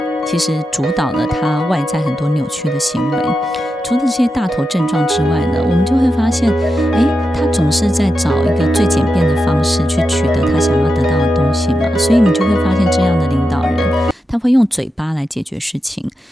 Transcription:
0.00 1.58 B4 medium
0.00 1.74 C#5 medium
0.00 0.82 D#5 medium
0.00 1.28 F#5 medium
0.00 1.13 B5 medium
0.00 0.21 C#6 medium
0.23 1.44 C#6 medium
0.83 1.03 B4 medium
0.83 2.65 D#5 medium
1.14 1.34 D#4 medium
1.14 2.95 B5 medium
1.29 1.49 B4 medium
1.29 3.11 F#5 medium
1.45 2.05 C#6 medium
1.60 3.41 B4 medium
1.76 3.57 C#5 medium
2.06 3.26 C#6 medium
2.67 2.86 B4 medium
2.67 4.48 D#5 medium
2.97 3.17 D#4 medium
2.97 4.78 B5 medium
3.12 3.32 B4 soft
3.12 4.94 F#5 medium
3.27 3.87 C#6 medium
3.42 5.39 B4 soft
3.58 5.11 C#5 medium
3.88 5.11 C#6 soft
4.49 4.69 B4 medium
4.49 6.76 D#5 medium
4.79 4.99 D#4 soft
4.79 8.69 B5 medium
4.95 5.15 B4 soft
4.95 5.11 F#5 medium
5.10 12.31 E2 medium
5.10 5.30 G#4 medium
5.10 5.69 G#5 medium
5.25 7.07 G#4 medium
5.40 6.46 B4 medium
5.56 5.76 B4 soft
5.71 6.91 G#5 medium
6.32 8.14 C#5 medium
6.47 6.67 G#4 medium
6.47 7.22 B4 medium
6.62 6.68 D#5 medium
6.62 8.44 E5 medium
6.77 6.97 D#4 medium
6.77 8.59 D#5 medium
6.93 7.13 G#4 medium
6.93 7.53 G#5 medium
7.08 8.90 G#4 medium
7.23 8.29 B4 medium
7.38 7.58 B4 medium
7.54 8.74 G#5 medium
8.15 9.96 C#5 medium
8.30 8.50 G#4 medium
8.30 9.05 B4 medium
8.45 8.51 D#5 medium
8.45 10.26 E5 medium
8.60 8.80 D#4 medium
8.60 9.20 D#5 medium
8.75 8.95 G#4 medium
8.75 9.35 G#5 medium
8.91 10.72 G#4 medium
9.06 10.11 B4 medium
9.21 9.41 B4 medium
9.21 10.42 D#5 medium
9.37 10.56 G#5 medium
9.97 11.79 C#5 medium
9.97 10.04 E5 medium
10.12 10.32 G#4 medium
10.12 10.88 B4 medium
10.27 10.34 D#5 medium
10.27 12.10 E5 medium
10.43 10.63 D#4 medium
10.43 11.03 D#5 medium
10.57 10.78 G#4 medium
10.57 11.18 G#5 medium
10.73 12.42 G#4 medium
10.89 11.94 B4 medium
11.04 11.24 B4 medium
11.04 12.24 D#5 medium
11.19 12.42 G#5 medium
11.80 12.42 C#5 medium
11.80 11.86 E5 medium
11.95 12.15 G#4 medium
11.95 12.54 B4 medium
12.11 12.17 D#5 medium
12.11 12.42 E5 medium
12.26 12.46 D#4 medium
12.26 13.61 D#5 medium
12.41 14.11 E2 medium
12.41 12.61 B4 medium
12.41 13.00 C#6 medium
12.55 14.11 B4 medium
12.71 13.77 C#5 medium
12.86 13.07 C#5 medium
12.86 14.08 F#5 medium
13.02 14.11 C#6 medium
13.63 14.11 D#5 medium
13.63 13.69 F#5 medium
13.78 13.98 B4 medium
13.78 14.11 C#5 medium
13.93 13.99 D#5 medium
13.93 14.11 B5 medium

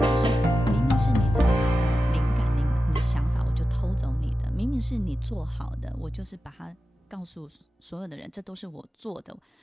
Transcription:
0.00 0.86 A#1 medium
0.00 1.43 A#2 soft
0.00 1.35 A#3 medium
0.00 0.41 D4 medium
0.00 1.39 D4 medium
0.00 0.41 G4 medium
0.00 1.42 G4 medium
0.00 0.45 A#4 medium
0.00 0.02 C5 medium
0.00 0.90 C5 medium
0.00 snare soft
0.23 snare soft
0.44 0.87 F5 medium
0.44 high tom medium
0.67 mid tom medium
0.90 1.36 A1 medium
0.90 1.37 G5 medium
0.90 mid tom medium
1.15 floor tom medium
1.35 6.16 A#3 medium
1.35 6.20 D4 medium
1.40 6.21 A#1 medium
1.40 6.22 A#1 medium
1.40 6.24 G4 medium
1.40 kick medium
1.40 crash medium
1.48 6.29 C5 medium
2.95 cross-stick soft

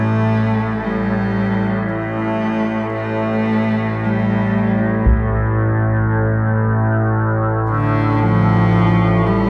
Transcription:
0.00 9.49 A1 medium
0.00 9.49 A2 medium
0.00 0.85 A3 medium
0.84 1.91 G3 medium
1.90 2.93 A3 medium
2.94 4.05 A3 medium
4.04 5.08 G3 medium
5.06 taiko soft
7.70 8.23 D3 medium
8.22 9.28 F3 medium
9.27 9.49 G3 medium

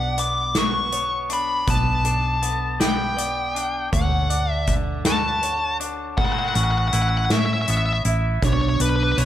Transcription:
0.00 1.64 B1 medium
0.00 1.30 B2 medium
0.00 0.18 B3 medium
0.00 1.29 D4 medium
0.00 0.55 B4 medium
0.00 0.96 D5 medium
0.00 0.21 F#5 medium
0.18 0.91 B3 medium
0.18 0.57 D6 medium
0.18 closed hi-hat medium
0.55 1.68 F#4 medium
0.55 0.93 B4 medium
0.55 1.33 C#6 medium
0.55 snare medium
0.55 closed hi-hat medium
0.92 1.66 B3 soft
0.92 1.68 C#5 medium
0.92 closed hi-hat soft
1.30 2.04 D4 medium
1.30 1.70 B5 medium
1.30 closed hi-hat soft
1.67 3.89 B1 medium
1.67 2.41 B3 medium
1.67 2.05 B4 medium
1.67 2.81 A5 medium
1.67 kick loud
1.67 closed hi-hat medium
2.05 3.54 D4 medium
2.05 2.80 A4 medium
2.05 closed hi-hat medium
2.42 3.16 B3 medium
2.42 closed hi-hat soft
2.80 3.93 G4 medium
2.80 3.17 B4 medium
2.80 3.89 G5 medium
2.80 snare medium
2.80 closed hi-hat medium
3.17 3.92 B3 medium
3.17 3.92 D5 medium
3.17 closed hi-hat medium
3.55 3.92 D4 medium
3.55 closed hi-hat soft
3.93 6.18 D2 medium
3.93 4.67 D3 medium
3.93 4.30 C#5 medium
3.93 4.52 F#5 medium
3.93 kick loud
3.93 closed hi-hat medium
4.30 5.79 D4 medium
4.30 5.05 D5 medium
4.30 closed hi-hat medium
4.52 4.74 E5 medium
4.67 5.42 D3 medium
4.67 kick medium
4.67 closed hi-hat medium
5.05 6.18 F#4 medium
5.05 5.43 B4 medium
5.05 5.77 A5 medium
5.05 snare medium
5.05 closed hi-hat medium
5.43 6.18 D3 medium
5.43 6.18 C#5 medium
5.43 closed hi-hat medium
5.80 6.17 D4 medium
5.80 closed hi-hat medium
6.17 6.52 A1 medium
6.17 8.05 A2 medium
6.17 6.93 A4 medium
6.17 6.25 F#5 medium
6.17 kick loud
6.17 crash medium
6.25 6.32 F#5 medium
6.33 6.39 F#5 medium
6.39 6.47 F#5 medium
6.49 6.54 F#5 medium
6.55 6.89 A1 medium
6.55 7.29 C#4 medium
6.55 6.62 F#5 medium
6.55 closed hi-hat medium
6.64 6.71 F#5 medium
6.71 6.78 F#5 medium
6.78 6.86 F#5 medium
6.88 6.95 F#5 medium
6.93 7.27 A1 medium
6.93 8.04 E4 medium
6.93 7.30 B4 medium
6.93 7.02 F#5 medium
6.93 closed hi-hat medium
7.02 7.09 F#5 medium
7.09 7.17 F#5 medium
7.18 7.25 F#5 medium
7.25 7.33 F#5 medium
7.30 7.64 A2 medium
7.30 8.42 C#4 medium
7.30 8.05 C#5 medium
7.30 7.38 E5 medium
7.30 snare loud
7.30 closed hi-hat medium
7.39 7.45 E5 soft
7.46 7.53 E5 medium
7.54 7.61 E5 medium
7.62 7.70 E5 medium
7.68 8.02 A1 medium
7.68 9.25 B3 medium
7.68 7.77 E5 medium
7.68 closed hi-hat medium
7.77 7.85 E5 medium
7.86 7.93 E5 soft
7.93 8.01 E5 medium
8.05 8.39 A1 medium
8.05 8.42 E4 medium
8.05 8.43 E5 medium
8.05 closed hi-hat soft
8.42 8.77 B1 medium
8.42 9.25 B2 medium
8.42 9.21 D4 medium
8.42 8.53 C#5 medium
8.42 kick medium
8.42 closed hi-hat medium
8.53 8.61 C#5 medium
8.61 8.69 C#5 medium
8.69 8.78 C#5 medium
8.80 9.14 B1 medium
8.80 9.25 D4 medium
8.80 8.89 B4 medium
8.80 closed hi-hat medium
8.90 8.96 B4 medium
8.96 9.03 B4 medium
9.03 9.11 B4 medium
9.12 9.19 B4 medium
9.17 9.25 B1 medium
9.17 9.25 B4 medium
9.17 9.25 C#5 medium
9.17 closed hi-hat medium

